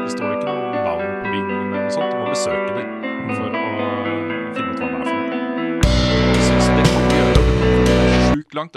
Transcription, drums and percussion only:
5.83 kick medium
5.83 crash medium
6.34 ride soft
6.85 snare medium
6.85 ride soft
7.10 ride soft
7.35 kick medium
7.35 ride soft
7.86 ride soft

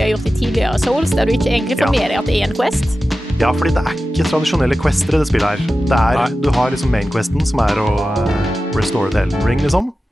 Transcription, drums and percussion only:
0.16 closed hi-hat soft
0.26 kick medium
0.26 closed hi-hat medium
0.44 snare medium
0.55 kick medium
0.55 closed hi-hat medium
0.73 kick medium
0.73 closed hi-hat medium
0.83 snare loud
0.83 clap medium
0.83 closed hi-hat medium
1.12 kick medium
1.12 closed hi-hat medium
1.30 closed hi-hat medium
1.40 kick loud
1.40 closed hi-hat medium
1.59 snare medium
1.69 closed hi-hat medium
1.87 kick medium
1.87 closed hi-hat medium
1.97 snare loud
1.97 clap medium
1.97 closed hi-hat medium
2.26 kick medium
2.26 closed hi-hat medium
2.45 closed hi-hat soft
2.55 closed hi-hat medium
2.73 snare medium
2.83 kick medium
2.83 closed hi-hat medium
3.01 kick medium
3.01 closed hi-hat medium
3.12 snare loud
3.12 clap medium
3.12 closed hi-hat medium
3.30 kick medium
3.40 closed hi-hat medium
3.58 closed hi-hat medium
3.69 kick loud
3.69 closed hi-hat medium
3.87 snare medium
3.97 closed hi-hat medium
4.15 closed hi-hat medium
4.25 snare loud
4.25 clap medium
4.25 closed hi-hat medium
4.54 kick medium
4.54 closed hi-hat medium
4.73 closed hi-hat soft
4.83 kick medium
4.83 closed hi-hat medium
5.01 snare medium
5.11 kick medium
5.11 closed hi-hat medium
5.30 kick medium
5.30 closed hi-hat medium
5.40 snare loud
5.40 clap medium
5.40 closed hi-hat medium
5.69 kick medium
5.69 closed hi-hat medium
5.87 closed hi-hat medium
5.97 kick loud
5.97 closed hi-hat medium
6.26 closed hi-hat medium
6.44 kick medium
6.44 closed hi-hat medium
6.54 snare loud
6.54 clap loud
6.54 closed hi-hat medium
6.83 kick medium
6.83 closed hi-hat medium
7.02 closed hi-hat soft
7.12 closed hi-hat medium
7.40 kick medium
7.40 closed hi-hat medium
7.59 kick medium
7.59 closed hi-hat medium
7.69 snare loud
7.69 clap medium
7.69 closed hi-hat medium
7.87 kick medium
7.98 closed hi-hat medium
8.16 closed hi-hat medium
8.26 kick loud
8.26 closed hi-hat medium
8.44 snare medium
8.55 closed hi-hat medium
8.73 closed hi-hat medium
8.83 snare loud
8.83 clap medium
8.83 closed hi-hat medium
9.12 kick medium
9.12 closed hi-hat medium
9.30 closed hi-hat medium
9.40 kick medium
9.40 closed hi-hat medium
9.59 snare medium
9.69 kick medium
9.69 closed hi-hat medium

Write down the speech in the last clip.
har gjort i tidligere Souls, der du ikke egentlig får Ja. med deg at det er en Quest? Ja, fordi det er ikke tradisjonelle quester i det spillet her. Det er, du har liksom main-questen, som er å eh, restore the Elden Ring, liksom.